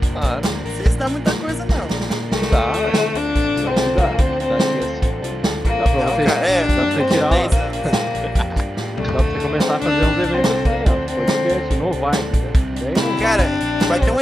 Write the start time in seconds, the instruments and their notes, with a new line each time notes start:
Already playing: clean electric guitar A#2 A#3 D4 A#4, overdriven electric guitar D3
0.01 picked electric bass F1, overdriven electric guitar F3 A#3 D4 A#4, kick, closed hi-hat
0.22 picked electric bass A#1, overdriven electric guitar F3 A#3 D4 A#4, kick, clap, closed hi-hat
0.43 picked electric bass D2, overdriven electric guitar A#2 D3 F3 A#3 D4 A#4, snare, clap, closed hi-hat
0.64 picked electric bass A1, overdriven electric guitar F3 A#3 D4 A#4, open hi-hat
0.85 picked electric bass A#1, overdriven electric guitar A#2 D3 F3 A#3 D4 A#4, kick, closed hi-hat
1.05 picked electric bass A#1, overdriven electric guitar F3 A#3 D4 A#4, closed hi-hat
1.25 overdriven electric guitar A#2 D3 F3 A#3 D4 A#4, snare, clap, closed hi-hat
1.48 picked electric bass A#1, clean electric guitar A#4, closed hi-hat
1.67 picked electric bass D2, overdriven electric guitar F3 A#3 D4 A#4, kick, snare
1.89 picked electric bass A#1, overdriven electric guitar F3 A#3 D4 A#4, snare, clap
2.00 snare
2.09 overdriven electric guitar A#2 D3 F3 A#3 D4 A#4, picked electric bass A#2, snare, clap
2.31 picked electric bass C2, overdriven electric guitar F3 A#3 D4 A#4, violin A3, snare
2.42 snare
2.52 picked electric bass D2, overdriven electric guitar D3 F3 C4 D4 A4, kick, closed hi-hat
2.72 overdriven electric guitar C4 D4 A4, clean electric guitar F4, closed hi-hat
2.93 picked electric bass D3, overdriven electric guitar F3 C4 D4 A4, snare, closed hi-hat
3.14 picked electric bass D2, overdriven electric guitar C4 D4 A4, violin D4, clean electric guitar F4, closed hi-hat
3.35 picked electric bass A1, clean electric guitar A4, kick, closed hi-hat
3.56 picked electric bass C2, overdriven electric guitar C4 D4 A4, clean electric guitar F4, closed hi-hat
3.67 violin C4
3.76 picked electric bass C2, overdriven electric guitar F3 C4 D4 A4, snare, closed hi-hat
3.98 picked electric bass C2, violin A#3, clean electric guitar F4, kick, closed hi-hat
4.18 picked electric bass D2, overdriven electric guitar D3 F3 C4 D4 A4, violin C4, kick, closed hi-hat
4.40 violin C4, overdriven electric guitar C4 D4 A4, clean electric guitar F4, closed hi-hat
4.50 picked electric bass D2
4.59 picked electric bass D3, overdriven electric guitar F3 C4 D4 A4, snare, closed hi-hat
4.81 picked electric bass D2, overdriven electric guitar C4 D4 A4, clean electric guitar F4, closed hi-hat
5.02 picked electric bass A1, clean electric guitar A4, kick, closed hi-hat
5.22 picked electric bass C2, overdriven electric guitar C4 D4 A4, clean electric guitar F4, closed hi-hat
5.43 picked electric bass D2, overdriven electric guitar F3 C4 D4 A4, snare, closed hi-hat
5.64 picked electric bass A1, violin A#3, clean electric guitar F4, kick, closed hi-hat
5.85 picked electric bass A#1, overdriven electric guitar A#2 D3 F3 A#3 D4 G4, kick, closed hi-hat
6.06 overdriven electric guitar F3 A#3 D4 G4, closed hi-hat
6.26 picked electric bass A#2, overdriven electric guitar F3 A#3 D4 G4, snare, closed hi-hat
6.47 picked electric bass A#1, overdriven electric guitar F3 A#3 D4 G4, violin D4, closed hi-hat
6.69 picked electric bass F2, clean electric guitar G4, kick, closed hi-hat
6.88 picked electric bass G2, overdriven electric guitar F3 A#3 D4 G4, closed hi-hat
7.00 violin C4
7.10 picked electric bass G2, overdriven electric guitar F3 A#3 D4 G4, snare, closed hi-hat
7.31 picked electric bass A1, clean electric guitar D4, kick, closed hi-hat
7.51 picked electric bass A#1, overdriven electric guitar A#2 D3 F3 A#3 D4 G4, violin A#3, kick, closed hi-hat
7.71 overdriven electric guitar F3 A#3 D4 G4, violin A#3, closed hi-hat
7.83 picked electric bass A#1
7.92 picked electric bass A#2, overdriven electric guitar F3 A#3 D4 G4, snare, closed hi-hat
8.14 picked electric bass A#1, overdriven electric guitar F3 A#3 D4 G4, closed hi-hat
8.35 picked electric bass F2, clean electric guitar G4, kick, closed hi-hat
8.56 picked electric bass G2, overdriven electric guitar F3 A#3 D4 G4, kick, closed hi-hat
8.76 picked electric bass A2, overdriven electric guitar F3 A#3 D4 G4, snare
8.97 picked electric bass C2, violin A3, clean electric guitar D4, mid tom
9.08 floor tom
9.19 picked electric bass D2, overdriven electric guitar D3 F3 C4 D4 A4, kick, closed hi-hat
9.39 overdriven electric guitar C4 D4 A4, closed hi-hat
9.60 picked electric bass D3, overdriven electric guitar F3 C4 D4 A4, violin C4, snare, clap, closed hi-hat
9.80 picked electric bass D2, overdriven electric guitar C4 D4 A4, violin D4, closed hi-hat
10.02 picked electric bass A1, clean electric guitar G4, kick, closed hi-hat
10.13 clean electric guitar A4
10.23 picked electric bass C2, overdriven electric guitar C4 D4 A4, closed hi-hat
10.34 violin C4
10.44 picked electric bass C2, overdriven electric guitar F3 C4 D4 A4, snare, clap, closed hi-hat
10.65 picked electric bass C2, violin A#3, clean electric guitar D4, kick, closed hi-hat
10.86 picked electric bass D2, overdriven electric guitar D3 F3 C4 D4 A4, violin C4, kick, closed hi-hat
11.07 violin C4, overdriven electric guitar C4 D4 A4, closed hi-hat
11.18 picked electric bass D2
11.28 picked electric bass D3, overdriven electric guitar F3 C4 D4 A4, snare, clap, closed hi-hat
11.49 picked electric bass D2, overdriven electric guitar C4 D4 A4, closed hi-hat
11.70 picked electric bass A1, clean electric guitar A4, kick, closed hi-hat
11.92 picked electric bass C2, overdriven electric guitar C4 D4 A4, closed hi-hat
12.12 picked electric bass D2, overdriven electric guitar F3 C4 D4 A4, snare, clap, closed hi-hat
12.33 picked electric bass A#1, clean electric guitar D4, kick, closed hi-hat
12.55 picked electric bass C2, overdriven electric guitar C3 G3 C4 D4 G4, kick, closed hi-hat
12.76 overdriven electric guitar C4 D4 G4, closed hi-hat
12.96 picked electric bass C3, overdriven electric guitar G3 C4 D4, violin E4, snare, clap, closed hi-hat
13.00 overdriven electric guitar G4
13.18 picked electric bass C2, overdriven electric guitar C4 D4 G4, closed hi-hat
13.39 picked electric bass G1, violin D4, clean electric guitar G4, kick, closed hi-hat
13.60 picked electric bass A#1, overdriven electric guitar C4 D4 G4, closed hi-hat
13.81 picked electric bass A#1, overdriven electric guitar G3 C4 D4 G4, snare, clap, closed hi-hat
14.02 picked electric bass A#1, violin C4, clean electric guitar D4, kick, closed hi-hat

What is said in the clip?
Claro, Vocês dão muita coisa, não. dá, ué. Lógico que dá. Daqui a cinco anos. Dá pra, não, você, cara, é. dá pra você daqui tirar a uma- 10 anos. dá pra você começar a fazer uns eventos assim, ó. Podcast, inovar, entendeu? Ideia é inovar. Cara, vai ter um